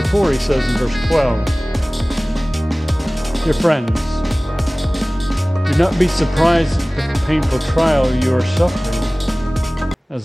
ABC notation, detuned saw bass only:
X:1
M:4/4
L:1/8
Q:"Swing 16ths" 1/4=169
K:Gbmix
V:1 name="Detuned saw bass" clef=bass
E,, E,,,3 E,,,3 B,,, | E,,,6 E,,2- | E,, E,,,3 z2 E,,,2 | G,,,6 G,,2- |
G,, G,,,3 G,,,3 D,, | G,,,6 G,,2- | G,, G,,,3 F,,,3 G,,, |]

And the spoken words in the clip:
4, he says in verse 12, Dear friends, do not be surprised at the painful trial you are suffering as